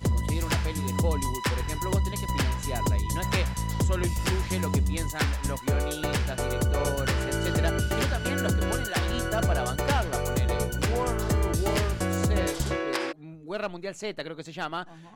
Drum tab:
HH |x-x-o-x-x-x-o-x-x-x-o-x-x-x-o-x-|x-x-o-x-x-x-o-x-x-x-o-x-x-x-o-x-|x-x-o-x-x-x-o-x-x-x-o-x-x-x-o-x-|x-x-o-x-x-x-o-x-x-x-o-x-x-x-o-x-|
SH |x-x---x-x-x-x-x-x-x-x-x-x-x-x-x-|x-x-x-x-x-x-x-x-x-x-x-x-x-x-x-x-|x-x---x-x-x-x-x-x-x-x-x-x-x-x-x-|x-x-x-x-x-x-x-x-x-x-x-x-x-x-x-x-|
CP |--------x---------------x-------|--------x---------------x-------|--------x---------------x-------|--------x---------------x-------|
SD |--------o---------------o-------|--------o---------------o-----o-|--------o---------------o-------|--------o---------------o-----o-|
BD |o---o---o-------o-------o-------|o-------o-------o-------o-------|o---o---o-------o-------o-------|o-------o-------o-------o-------|

HH |x-x-o-x-x-x-o-x-x-x-o-x-x-x-o-x-|x-x-o-x-x-x-o-x-x-x-o-x-x-x-o-x-|x-x-o-x-x-x-o-x-x-x-o-x---------|
SH |x-x---x-x-x-x-x-x-x-x-x-x-x-x-x-|x-x-x-x-x-x-x-x-x-x-x-x-x-x-x-x-|x-x---x-x-x-x-x-x-x-xxxx--------|
CP |--------x---------------x-------|--------x---------------x-------|--------x-------------------x---|
SD |--------o---------------o-------|--------o---------------o-----o-|--------o-----------oooo--------|
BD |o---o---o-------o-------o-------|o-------o-------o-------o-------|o---o---o-------o---------------|